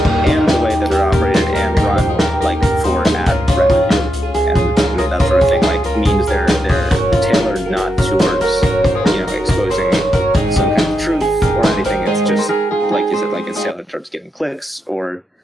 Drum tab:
CC |x-------|--------|--------|--------|
HH |-xxxxxxx|xxxxxxxx|xxxxxxxx|xxxxxxxo|
SD |--o---o-|--o---o-|--o---o-|--o---o-|
BD |oo---o--|oo--o--o|oo---o--|oo--o--o|

CC |--------|--------|--------|--------|
HH |xxxxxxxx|xxxxxxxx|xxxxxxxx|--------|
SD |--o---o-|--o---o-|--o---o-|--------|
BD |oo---o--|oo--o--o|oo---o--|--------|